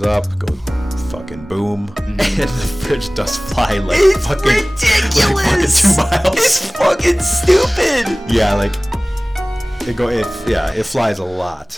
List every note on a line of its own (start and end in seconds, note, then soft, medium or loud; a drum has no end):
0.00 0.46 F#2 loud
0.00 0.63 B2 medium
0.00 0.63 F#3 medium
0.00 0.64 C#4 medium
0.00 0.64 D#4 medium
0.00 0.65 A#4 medium
0.00 kick medium
0.00 closed hi-hat medium
0.14 closed hi-hat medium
0.24 closed hi-hat medium
0.48 1.09 B1 loud
0.48 kick loud
0.48 closed hi-hat soft
0.67 1.98 B2 medium
0.67 1.98 F#3 medium
0.67 1.98 C#4 medium
0.67 0.75 D4 soft
0.67 1.99 A#4 medium
0.67 kick medium
0.67 closed hi-hat medium
0.75 1.97 D#4 medium
0.91 closed hi-hat medium
1.96 3.48 E1 loud
1.96 2.09 D#4 medium
1.96 2.06 D#5 loud
1.96 kick loud
1.96 closed hi-hat medium
2.22 closed hi-hat soft
2.40 4.98 F#3 medium
2.40 4.98 G#3 medium
2.40 2.82 B3 medium
2.40 3.71 D#4 medium
2.40 2.82 B4 medium
2.40 closed hi-hat medium
2.65 closed hi-hat soft
2.84 3.26 B3 medium
2.84 3.25 B4 medium
2.84 snare loud
2.84 closed hi-hat medium
3.27 3.69 C#4 medium
3.27 3.73 C#5 medium
3.27 closed hi-hat medium
3.51 4.13 E1 loud
3.51 kick medium
3.51 closed hi-hat medium
3.71 4.13 D#4 medium
3.71 4.13 D#5 loud
3.71 closed hi-hat medium
3.95 closed hi-hat soft
4.14 4.61 E1 loud
4.14 4.99 D#4 medium
4.14 4.98 D#5 loud
4.14 kick medium
4.14 closed hi-hat medium
4.39 closed hi-hat medium
4.59 4.81 G#1 medium
4.59 snare loud
4.59 closed hi-hat medium
4.81 5.44 C#2 loud
4.81 kick medium
4.81 closed hi-hat soft
5.02 5.61 F3 medium
5.02 5.62 B3 medium
5.02 5.62 D#4 medium
5.02 closed hi-hat medium
5.14 closed hi-hat medium
5.26 closed hi-hat medium
5.36 closed hi-hat medium
5.45 6.29 C#2 loud
5.45 5.87 G#4 medium
5.45 5.90 G#5 medium
5.45 kick loud
5.45 closed hi-hat medium
5.69 closed hi-hat soft
5.88 6.73 F4 medium
5.88 6.78 F5 medium
5.88 closed hi-hat medium
6.13 closed hi-hat soft
6.33 snare loud
6.33 closed hi-hat medium
6.75 7.17 D#4 medium
6.75 7.20 D#5 medium
6.75 closed hi-hat medium
6.99 7.61 C#2 medium
6.99 kick medium
6.99 closed hi-hat medium
7.18 8.03 F4 medium
7.18 8.09 F5 medium
7.18 kick medium
7.18 closed hi-hat soft
7.43 kick medium
7.43 closed hi-hat soft
7.63 kick medium
7.63 closed hi-hat medium
7.87 closed hi-hat medium
8.05 8.66 A3 medium
8.05 8.66 B3 soft
8.05 8.66 F4 medium
8.05 8.48 G4 medium
8.05 8.51 G5 loud
8.05 snare loud
8.05 closed hi-hat medium
8.29 8.91 G1 loud
8.29 kick loud
8.29 closed hi-hat soft
8.49 8.91 A4 medium
8.49 8.94 A5 medium
8.49 closed hi-hat medium
8.62 closed hi-hat medium
8.73 closed hi-hat medium
8.83 closed hi-hat medium
8.92 9.77 F#1 loud
8.92 9.35 A#4 medium
8.92 9.38 A#5 loud
8.92 kick loud
8.92 closed hi-hat medium
9.17 closed hi-hat soft
9.35 10.14 F#4 medium
9.35 10.13 F#5 loud
9.35 closed hi-hat medium
9.60 closed hi-hat soft
9.80 snare loud
9.80 closed hi-hat medium
10.16 10.23 D5 medium
10.22 10.72 G#3 medium
10.22 10.72 A#3 medium
10.22 10.72 D#4 medium
10.22 10.72 E4 medium
10.22 10.72 D#5 loud
10.22 closed hi-hat medium
10.47 10.72 F#1 loud
10.47 kick medium
10.47 closed hi-hat medium
10.67 closed hi-hat medium